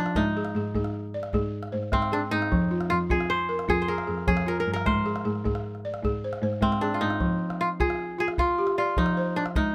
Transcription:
Already playing: D4 F4 G#4
0.06 calabash click
0.15 G#2 G#3 D#4, calabash thump
0.37 G#4
0.45 calabash click
0.55 G#2 G#4, calabash click
0.75 G#2 G#4, calabash thump
0.84 calabash click
0.94 calabash click
1.14 D5
1.23 calabash click
1.33 G#2 G#4, calabash thump
1.63 calabash click
1.72 G#2 C5
1.83 calabash click
1.92 G#2 G#3 C4, calabash thump
2.02 calabash click
2.12 D4 G#4
2.31 G#2 D#4
2.42 calabash click
2.52 F2 F3, calabash thump
2.71 F4
2.81 calabash click
2.90 F2 F4, calabash click
3.10 F2 F4 G#4, calabash thump
3.20 calabash click
3.30 C5, calabash click
3.49 A#4
3.59 calabash click
3.68 F2 F4 G#4, calabash thump
3.82 C5
3.88 G#4 A#4
3.98 calabash click
4.07 F2 G#4
4.18 calabash click
4.27 F2 F3 G#4, calabash thump
4.37 calabash click
4.47 F4 A#4
4.60 A#4
4.67 G2
4.73 A#4, calabash click
4.86 G#2 G#3 C5, calabash thump
5.06 G#4, calabash click
5.16 calabash click
5.25 G#2 G#4
5.35 calabash click
5.45 G#2 G#4, calabash thump
5.55 calabash click
5.75 calabash click
5.85 D5
5.94 calabash click
6.03 G#2 G#4, calabash thump
6.24 C5
6.33 calabash click
6.42 G#2 C5
6.53 calabash click
6.61 G#2 G#3 C4, calabash thump
6.72 calabash click
6.81 D4 G#4
6.94 F4
7.01 G#2 D#4, calabash click
7.10 calabash click
7.20 F3, calabash thump
7.50 calabash click
7.60 F4, calabash click
7.80 F4 G#4, calabash thump
7.90 calabash click
7.99 calabash click
8.19 F4 G#4
8.28 calabash click
8.38 F4, calabash thump
8.58 G4
8.67 calabash click
8.78 F4 D5
8.86 calabash click
8.97 F3 D#4, calabash thump
9.06 calabash click
9.17 C5
9.36 D4
9.46 calabash click
9.55 G#3 D#4, calabash thump

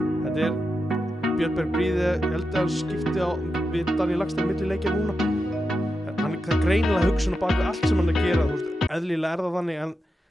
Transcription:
Already playing: G#2 D#3 G#3 B3 F#4
0.25 D#5
0.42 G#3 B3 F#4
0.90 G#3 B3 F#4
1.23 D#2 A#3 D#4 F#4
1.74 A#3 D#4 F#4 A#4
2.22 A#3 D#4 F#4
2.55 D#3 B3 D#4 F#4
2.88 G#4
3.06 D#3 B3 D#4 F#4
3.21 F#4
3.54 D#3 B3 D#4 F#4
3.87 D#2 D#3 A#3 D#4 F#4
4.38 A#3 D#4 F#4 A#4
4.86 A#3 D#4 F#4
5.19 G#2 G#3 B3 D#4 F#4
5.52 D#5
5.69 G#3 B3 F#4
6.18 G#3 B3 F#4
6.51 D#2 A#3 D#4 F#4
6.83 A#3 D#4 F#4
7.01 G#1 A#3 D#4 F#4 A#4
7.34 muted clean electric guitar stroke
7.49 A#1 A#3 D#4 F#4
7.83 D#2 B3 D#4 F#4
8.15 B3 D#4 F#4 G#4
8.33 C#2 B3 D#4 F#4
8.49 F#4
8.81 C#2 B3 D#4 F#4

